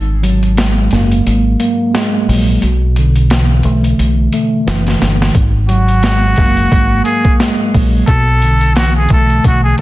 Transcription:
Already playing: G#1 G#2
0.23 F#3, closed hi-hat
0.43 closed hi-hat
0.57 G#3, snare, closed hi-hat
0.91 F#1 A#3, snare, closed hi-hat
1.11 closed hi-hat
1.26 G#1, closed hi-hat
1.59 A#3, closed hi-hat
1.94 G#3, snare, closed hi-hat
2.29 A#1 F#3, open hi-hat
2.62 B1 B2, closed hi-hat
2.96 D3, closed hi-hat
3.15 closed hi-hat
3.30 E3, snare, closed hi-hat
3.63 B1 A3, closed hi-hat
3.84 closed hi-hat
3.99 B1, closed hi-hat
4.33 A3, closed hi-hat
4.66 F#1 E3, snare, closed hi-hat
4.87 snare, closed hi-hat
5.00 G1 D3, snare, closed hi-hat
5.22 snare
5.35 G#1 G#2, kick, closed hi-hat
5.68 F#3 F#4, closed hi-hat
5.88 closed hi-hat
6.03 G#3, snare, closed hi-hat
6.36 F#1 A#3, kick, snare, closed hi-hat
6.57 closed hi-hat
6.72 G#1, kick, closed hi-hat
7.04 A#3 G#4, closed hi-hat
7.25 kick
7.40 G#3, snare, closed hi-hat
7.75 A#1 F#3, kick, open hi-hat
8.07 B1 B2 A4, kick, closed hi-hat
8.42 D3, closed hi-hat
8.61 closed hi-hat
8.75 E3 F#4, snare, closed hi-hat
8.96 G#4
9.09 B1 A3 A4, kick, closed hi-hat
9.30 closed hi-hat
9.44 B1 F#4, kick, closed hi-hat
9.64 G#4
9.78 closed hi-hat

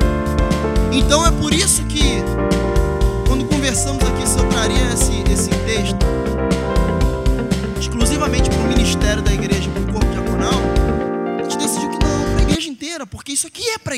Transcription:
0.00 D2 A3 D4 F4 C5, kick, closed hi-hat
0.26 D2, closed hi-hat
0.38 A3 D4 F4 C5, kick
0.51 D2, snare, closed hi-hat
0.63 A3 D4 F4 A4
0.76 F2, kick, closed hi-hat
1.01 D2, kick, closed hi-hat
1.26 D3, kick, closed hi-hat
1.50 D2, snare, closed hi-hat
1.76 A1, closed hi-hat
2.00 A#1 G3 D4 F4 A#4, kick, closed hi-hat
2.26 A#1, closed hi-hat
2.38 G3 D4 F4 A#4
2.51 A#1, snare, closed hi-hat
2.63 G3 D4 F4 A#4
2.76 D2, kick, closed hi-hat
3.01 A#1, kick, closed hi-hat
3.26 A#2, kick, closed hi-hat
3.51 A#1 D5, snare, closed hi-hat
3.76 G1 F5, closed hi-hat
4.01 F1 F3 G3 C4 F4 A4, kick, closed hi-hat
4.13 muted clean electric guitar stroke
4.25 F1 A3, closed hi-hat
4.38 G3 C4 F4 A4, kick
4.50 F1, snare, closed hi-hat
4.64 G3 C4 F4 A4
4.76 A1 C4, kick, closed hi-hat
5.01 F1 C4, kick, closed hi-hat
5.26 F2, muted clean electric guitar stroke, kick, closed hi-hat
5.39 A3
5.50 F1 C5, muted clean electric guitar stroke, snare, closed hi-hat
5.76 A#1 G3 F5, closed hi-hat
5.88 G3
6.00 C2 E3 G3 C4 E4 A#4, kick, closed hi-hat
6.26 C2 A3, closed hi-hat
6.38 G3 C4 E4 A#4, muted clean electric guitar stroke
6.51 C2 G3, snare, closed hi-hat
6.63 G3 C4 E4 B4
6.70 C5
6.76 E2, muted clean electric guitar stroke, kick, closed hi-hat
6.89 A3
7.01 C2 C4, kick, closed hi-hat
7.14 muted clean electric guitar stroke
7.26 C3, kick, closed hi-hat
7.39 A#3
7.50 C2, muted clean electric guitar stroke, snare, closed hi-hat
7.64 A3
7.76 C2 G3, closed hi-hat
8.00 D2 F3 C4 D4 A4, kick, closed hi-hat
8.14 muted clean electric guitar stroke
8.26 D2 A3, closed hi-hat
8.38 F3 C4 D4 G4, kick
8.51 D2, snare, closed hi-hat
8.63 F3 C4 D4 F4
8.76 F2 C4, kick, closed hi-hat
9.01 D2 C4, kick, closed hi-hat
9.26 D3, muted clean electric guitar stroke, kick, closed hi-hat
9.39 A3
9.51 D2, muted clean electric guitar stroke, snare, closed hi-hat
9.76 A1 G3, closed hi-hat
9.88 G3
10.01 A#1 F3 A#3 D4 G4, kick, closed hi-hat
10.26 A#1 A3, closed hi-hat
10.38 F3 A#3 D4 G4, muted clean electric guitar stroke
10.51 A#1 G3, snare, closed hi-hat
10.63 F3 A#3 D4 G4
10.76 D2, muted clean electric guitar stroke, kick, closed hi-hat
10.89 A3
11.01 C4
11.14 muted clean electric guitar stroke
11.26 F5
11.39 A#3
11.51 A5, muted clean electric guitar stroke
11.64 A3
11.76 G3 A#5
12.01 G1 F3 A#3 D4 G4, kick, crash
12.26 G1, closed hi-hat
12.39 kick
12.51 G1, snare, closed hi-hat

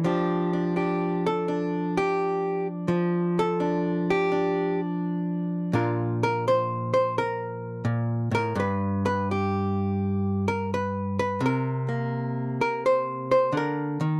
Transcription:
0.04 F3 D4 G4
0.53 D4
0.76 D4 G4
1.26 A4
1.48 D4
1.97 G4
2.88 F3
3.39 A4
3.60 D4
4.10 G4
4.32 D4
5.73 A#2 D4 F4 A#4
6.23 A#4
6.48 C5
6.94 C5
7.18 A#4
7.85 A#2
8.31 A2 A#4
8.55 G2
8.60 B4
9.06 B4
9.31 G4
10.48 A#4
10.74 B4
11.19 B4
11.40 C3
11.46 A#4
11.89 A#3
12.61 A#4
12.86 C5
13.31 C5
13.52 D3
13.57 A#4
14.01 D#3

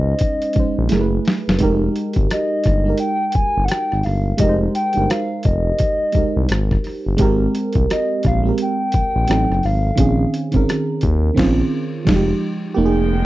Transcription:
Already playing: C#2 G#3 C#4 D#4 C5 D#5
0.19 kick, closed hi-hat
0.42 closed hi-hat
0.53 A#1 G#3 C#4, kick, closed hi-hat
0.58 D#4 C5
0.78 A#1
0.89 F#1 A3 E4 G#4, snare, closed hi-hat
0.94 A#4
1.01 B4
1.25 snare, open hi-hat
1.48 F#1, snare
1.59 F1 G#3 D#4 G4, kick, closed hi-hat
1.64 A#4
1.96 closed hi-hat
2.13 G#1, kick, closed hi-hat
2.31 D#5, cross-stick, closed hi-hat
2.64 G1, kick, cross-stick, closed hi-hat
2.85 G#3 D#4 G4
2.89 A#4
2.98 G5, closed hi-hat
3.31 G5, closed hi-hat
3.35 G1 G#5, kick
3.57 G1
3.65 F#5, closed hi-hat
3.69 G5, cross-stick
3.92 G#1, cross-stick
4.03 G1 F5, cross-stick, open hi-hat
4.37 F1 G#3 D#4 G4 D#5, kick, closed hi-hat
4.42 A#4
4.49 C5
4.75 G5, closed hi-hat
4.93 G1 G#3 D#4, closed hi-hat
4.97 G4 A#4
5.10 F5, cross-stick, closed hi-hat
5.43 F1 D#5, kick, closed hi-hat
5.79 kick, closed hi-hat
6.12 C2 G#3 D#4 G4, kick, closed hi-hat
6.18 A#4
6.36 C2
6.49 G#1, cross-stick, closed hi-hat
6.71 kick, cross-stick
6.84 cross-stick, open hi-hat
7.06 G1
7.17 G#1 G#3 C4 G4, kick, closed hi-hat
7.22 A#4
7.55 closed hi-hat
7.73 C2, kick, closed hi-hat
7.90 D#5, cross-stick, closed hi-hat
8.23 A#1, kick, cross-stick, closed hi-hat
8.27 F5
8.43 G#3 C4 G4
8.49 A#4
8.58 G5, closed hi-hat
8.92 A#1, kick, closed hi-hat
9.16 A#1
9.27 A1 F#3 C4 D#4, cross-stick, closed hi-hat
9.31 A4
9.50 F#1, cross-stick
9.63 G#1 F5, cross-stick, open hi-hat
9.95 A#1 D#3 C4 C#4, kick, closed hi-hat
10.00 G#4
10.34 closed hi-hat
10.52 G#1 D#3 C4 C#4, kick, closed hi-hat
10.56 A#4
10.69 cross-stick, closed hi-hat
11.01 D#2, kick, closed hi-hat
11.34 A#1 D#3 C4 C#4, kick, crash
11.39 F4, snare
12.05 F1 F3 G#3 D#4, kick, snare, crash
12.16 G4
12.75 F1 D#3 G#3 A#3 D#4 G4 G5
12.79 G4
12.86 G#4

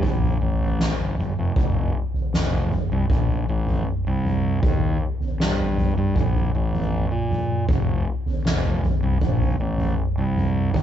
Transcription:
0.03 A#1, kick, floor tom, mid tom
0.22 floor tom
0.41 A1
0.61 floor tom
0.80 snare
0.99 G1
1.17 G1, mid tom
1.38 F1
1.56 F1, kick, floor tom
2.14 floor tom
2.34 F1, snare
2.52 floor tom
2.71 floor tom, mid tom
2.92 C2
3.10 A#1, kick, floor tom
3.29 floor tom
3.49 A1
3.67 floor tom, mid tom
4.07 C2
4.24 mid tom
4.63 D#2, kick, floor tom
5.20 floor tom
5.40 G2, snare
5.59 floor tom
5.77 floor tom, mid tom
5.98 G2
6.16 A#1, kick, floor tom
6.35 floor tom
6.55 A1
6.73 floor tom, mid tom
7.11 A#2
7.30 mid tom
7.68 F1, kick, floor tom
8.26 floor tom
8.45 F1, snare
8.64 floor tom
8.83 floor tom, mid tom
9.03 C2
9.21 A#1, kick, floor tom
9.40 floor tom
9.60 A1
9.78 floor tom, mid tom
10.18 C2
10.36 mid tom
10.74 D#2, kick, floor tom

